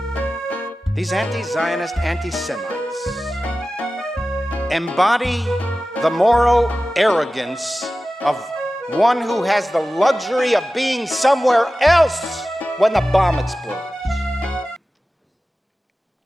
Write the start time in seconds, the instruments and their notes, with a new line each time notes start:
Already playing: upright bass C#2, accordion A#4
0.15 five-string banjo A#3 C#4 F#4 A#4, accordion C#5
0.50 five-string banjo A#3 C#4 F#4 A#4
0.86 upright bass G#2
1.08 accordion C#5
1.23 five-string banjo B3 D#4 G#4 A#4, accordion B4
1.30 accordion C#5
1.38 accordion B4
1.58 five-string banjo B3 D#4 G#4 A#4, accordion D#5
1.83 accordion F#5
1.95 upright bass D#2, accordion F5
2.32 five-string banjo B3 D#4 G#4 A#4, accordion D#5
2.52 accordion C#5
2.70 five-string banjo B3 D#4 G#4 A#4, accordion B4
3.04 upright bass C#2, accordion C#5
3.16 accordion D#5
3.31 accordion F5
3.43 five-string banjo A#3 C#4 F#4 A#4, accordion F#5
3.61 accordion G#5
3.79 five-string banjo A#3 C#4 F#4 A#4, accordion F#5
3.98 accordion D#5
4.15 upright bass C#2, accordion C#5
4.51 five-string banjo B3 C#4 F4 G#4
4.87 five-string banjo B3 C#4 F4 G#4
5.25 upright bass F#2
5.44 accordion B4
5.60 five-string banjo A#3 C#4 F#4 A#4, accordion A#4
5.95 five-string banjo A#3 C#4 F#4 A#4, accordion C#5
6.14 accordion B4
6.30 upright bass C#2, accordion A#4
6.70 five-string banjo A#3 C#4 F#4 A#4
7.08 five-string banjo A#3 C#4 F#4 A#4
7.29 accordion F#5
7.39 accordion F#5
7.45 accordion E5
7.82 five-string banjo C#4 E4 F#4 A4, accordion F#5
8.03 accordion E5
8.20 five-string banjo C#4 E4 F#4 A4, accordion E5
8.55 accordion C#5
8.81 accordion B4
8.92 five-string banjo C#4 F4 G#4 B4
9.04 accordion A4
9.27 five-string banjo C#4 F4 G#4 B4, accordion B4
9.46 accordion C#5
9.63 accordion D5
10.01 five-string banjo D4 F#4 G#4 B4, accordion E5
10.22 accordion F#5
10.37 five-string banjo D4 F#4 G#4 B4, accordion G#5
10.73 accordion F#5
11.08 five-string banjo E4 F#4 A4 C#5, accordion E5
11.48 five-string banjo E4 F#4 A4 C#5, accordion C#5
11.63 accordion G#5
11.69 accordion F#5
11.86 upright bass E2, accordion E5
12.23 five-string banjo E4 G#4 B4 D5, accordion F#5
12.44 accordion E5
12.60 five-string banjo E4 G#4 B4 D5, accordion E5
12.96 upright bass B1, accordion D5
13.24 accordion A5
13.33 five-string banjo F#4 A4 B4 D5
13.47 accordion G#5
13.69 five-string banjo F#4 A4 B4 D5, accordion F#5
13.90 accordion F#5
14.05 upright bass C#2, accordion F5
14.42 five-string banjo F4 G#4 B4 C#5, accordion F#5
14.64 accordion F5